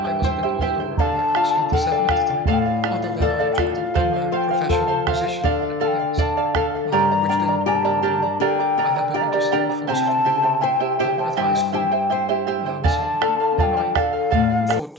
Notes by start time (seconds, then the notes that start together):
Already playing: G2 G4 G5
0.05 E4 C5 G5
0.22 E4 C5 E5 G5, bombo low
0.43 E4 G4 C5 E5 G5
0.59 E4 G4 C5 E5 G5, bombo low
0.80 E4 C5 G5
0.97 D3 A4 D5 F5 A5 A#5, bombo low
1.17 D5 F5
1.35 F4 A4 D5 F5, bombo rim
1.55 D5 F5
1.72 A4 D5 F5 G5, bombo low
1.91 A4 D5 F5
2.09 F4 A4 D5 F5, bombo rim, bombo low
2.28 D5 F5
2.46 A2 A4 D5 F5, bombo low
2.53 G5
2.59 F5
2.66 D5 F5
2.83 F4 A4 D5 F5, bombo rim
3.03 D5 F5
3.20 A4 D5 F5, bombo low
3.39 A4 D5 F5
3.52 G5
3.58 F4 A4 D5 F5, bombo rim, bombo low
3.77 D5 F5
3.94 F3 A4 C5 F5, bombo low
4.14 C5 F5
4.32 A4 C5 F5 G5
4.51 C5 F5
4.69 A4 C5 F5 A5, bombo low
4.88 A4 C5 F5
5.07 A4 C5 F5, bombo rim, bombo low
5.26 C5 F5
5.43 D3 A4 D5 F5, bombo low
5.62 D5 F5
5.80 A4 D5 F5 A5
5.88 G5
5.99 D5 F5
6.18 A4 D5 F5 A5, bombo low
6.37 A4 D5 F5
6.55 A4 D5 F5, bombo rim, bombo low
6.75 D5 F5
6.92 G2 G4 A#4 D5 G5 A#5
7.11 A#4 D5 A#5
7.29 D4 A#4 D5 G5 A#5
7.47 A#4 D5 A#5
7.66 G4 A#4 D5 G5 A5 A#5
7.85 G4 A#4 D5 G5 A#5
8.02 D4 G4 A#4 D5 G5 A#5
8.22 A#4 D5 A#5
8.40 D3 G4 A#4 D5 G5 A#5
8.59 A#4 D5 A#5
8.78 D4 A#4 D5 G5 A#5
8.96 A#4 D5 A#5
9.14 G4 A#4 D5 G5 A#5
9.22 F5
9.28 D5
9.33 G4 A#4 D5 G5 A#5
9.52 D4 G4 A#4 D5 G5 A#5
9.69 A#4 D5 A#5
9.87 C3 E4 G4 C5 E5 G5 A#5
9.92 A5
10.07 E4 C5 G5
10.25 E4 G4 C5 E5 G5
10.42 E4 C5 G5
10.61 E4 C5 E5 G5
10.80 E4 G4 C5 E5 G5
10.99 E4 G4 C5 E5 G5
11.18 E4 C5 G5 A5
11.28 A5
11.36 G2 E4 G4 C5 E5 G5
11.55 E4 C5 G5
11.73 E4 G4 C5 E5 G5 A5
11.77 G5
11.92 E4 C5 G5
12.10 E4 C5 E5 G5
12.29 E4 G4 C5 E5 G5
12.47 E4 G4 C5 E5 G5
12.66 E4 C5 G5
12.84 D3 A4 D5 F5 G#5, bombo low
12.95 A5
13.02 D5 F5
13.21 A4 D5 F5, bombo rim
13.40 D5 F5
13.58 F4 A4 D5 F5 G5 A5, bombo low
13.77 A4 D5 F5
13.95 A4 D5 F5 G5, bombo rim, bombo low
14.00 F5
14.13 D5 F5
14.31 A2 A4 D5 F5, bombo low
14.50 D5 F5
14.68 A4 D5 F5, bombo rim